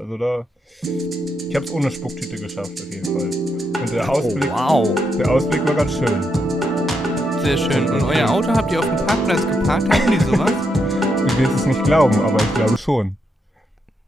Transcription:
0.83 F3 C4 D4 E4, shaker
0.87 A4
0.99 shaker
1.12 shaker
1.27 shaker
1.39 shaker
1.54 shaker
1.67 shaker
1.82 shaker
1.94 shaker
2.09 shaker
2.22 shaker
2.37 shaker
2.49 shaker
2.65 shaker
2.77 shaker
2.92 shaker
3.03 F3 C4 D4 E4, swell, shaker
3.08 G4
3.19 shaker
3.32 shaker
3.47 shaker
3.59 shaker
3.74 cross-stick, shaker
3.87 shaker
4.02 shaker
4.14 shaker
4.30 shaker
4.42 cross-stick, shaker
4.57 shaker
4.69 G3 B3 E4 F4 A4, shaker
4.85 shaker
4.97 cross-stick, shaker
5.12 shaker
5.24 F3 C4 D4 E4 A4 D5 E5 A5 E6, kick, shaker
5.40 shaker
5.52 cross-stick, high conga, shaker
5.67 cross-stick, shaker
5.79 kick, low conga, shaker
5.94 high conga, shaker
6.07 cross-stick, high conga, shaker
6.22 shaker
6.34 F3 C4 D4 E4 A4, kick, low conga, shaker
6.50 shaker
6.62 F3 C4 D4 E4 A4, cross-stick, high conga, shaker
6.77 high conga, shaker
6.89 kick, clap, low conga, shaker
7.04 cross-stick, high conga, shaker
7.17 high conga, low conga, shaker
7.32 shaker
7.44 F3 C4 D4 E4 A#4, kick, shaker
7.53 B4
7.60 shaker
7.72 high conga, shaker
7.87 shaker
7.99 kick, low conga, shaker
8.15 cross-stick, high conga, shaker
8.27 high conga, shaker
8.42 shaker
8.54 E5 A5, kick, low conga, shaker
8.70 shaker
8.82 B4 E5, cross-stick, high conga, shaker
8.97 G4 C5, high conga, shaker
9.09 G3 B3 E4 F4 G#4 B4 E5 A5, kick, clap, low conga, shaker
9.18 A4
9.25 high conga, shaker
9.37 cross-stick, high conga, low conga, shaker
9.52 shaker
9.65 G3 C4 D4 E4 B4 E5 B5 D6, kick, shaker
9.80 shaker
9.92 cross-stick, high conga, shaker
10.07 cross-stick, shaker
10.20 kick, low conga, shaker
10.35 high conga, shaker
10.47 cross-stick, high conga, shaker
10.63 shaker
10.75 G3 C4 D4 E4 B4, kick, low conga, shaker
10.90 shaker
11.02 G3 C4 D4 E4 A4, cross-stick, high conga, shaker
11.11 B4
11.18 high conga, shaker
11.30 kick, clap, low conga, shaker
11.45 cross-stick, high conga, shaker
11.58 high conga, low conga, shaker
11.73 shaker
11.85 G3 C4 D4 E4 B4, kick, shaker
12.00 shaker
12.12 high conga, shaker
12.28 shaker
12.40 kick, clap, low conga, shaker
12.55 cross-stick, high conga, shaker
12.68 high conga, shaker

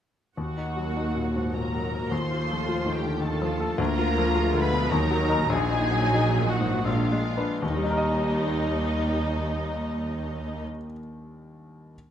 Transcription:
0.37 D#2 A#3 F#4 F#5
0.57 D#4
0.76 F#3
0.96 D#4
1.15 A#2
1.36 G#2
1.53 A#2 A#3 F#4 A#4 A#5
1.74 F#3
1.94 A#4
2.11 D#2 A3 F4 C5 C6
2.32 F4
2.51 F3
2.68 F4
2.86 D#3
2.93 G4 G5
3.03 D3
3.21 D#3 A3 F4 A4 A5
3.42 F3
3.60 A4
3.78 D2 A#3 F4 A#4 A#5
3.98 F4
4.18 F3
4.34 G#3 F4
4.53 D3
4.62 B4 B5
4.71 B2
4.90 D#2 F#3 D#4 A#4 A#5
5.11 F#3
5.29 D#4 A#4
5.49 A#1 A#2 F#3 D#4 G#4 G#5
5.70 D#4
5.91 F#3
6.14 D#4
6.38 A#2
6.48 F#4 F#5
6.60 G#2
6.84 A#1 A#2 G#3 D4 F4 F5
7.12 G#3
7.37 D4 B4
7.61 D#2 G3 D#4 D#5
7.70 D#3
7.76 G3
7.84 D#4
7.90 A#4
7.98 D#5

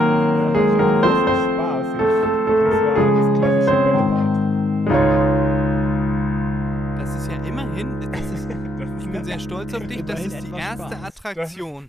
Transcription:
Already playing: D#3 F#3 A#3 C4 C#4 A#4 C5 C#5
0.55 G#3 G#4
0.79 D#3 F#3 A#3 A#4
1.03 F3 A3 C4 C5
1.27 C4 C5
1.99 A3 A4
2.23 A3 A4
2.47 A3 A4
2.66 A#4
2.71 A3 A4
2.96 C#3 F3 G#3 G#4
3.43 C#4 C#5
3.67 C4 C5
3.93 G#2 D#3 C4
4.86 C#2 G#3 D#4
4.91 F4 C#5

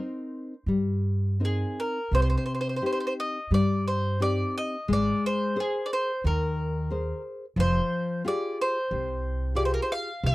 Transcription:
Already playing: C4 D#4 A#4 C5
0.66 G2 G3
1.40 C4 D#4 A#4
1.45 G#4
1.80 A#4
2.11 C2 C3 C5
2.22 C5
2.30 C5
2.37 C5
2.46 C5
2.55 C5
2.61 C5
2.69 C5
2.76 C5
2.82 C4 D#4 G4
2.86 C5
2.93 C5
3.00 C5
3.07 C5
3.20 D#5
3.51 G2 G3 D5
3.88 C5
4.20 C4 D#4 G4 D5
4.58 D#5
4.88 G#1 G#3
4.93 D5
5.26 C5
5.56 G#4 A#4 C5
5.60 G#4
5.86 D5
5.93 C5
6.24 D#2 D#3 A#4
6.90 G#4 A#4 C5
7.56 F1 F3 C5
8.25 F4 G4 G#4 D5
8.61 C5
8.91 C2 C3
9.55 F4 G4 G#4 D5
9.65 C5
9.74 A#4
9.82 C5
9.92 F5
10.23 C2 C3 D#5

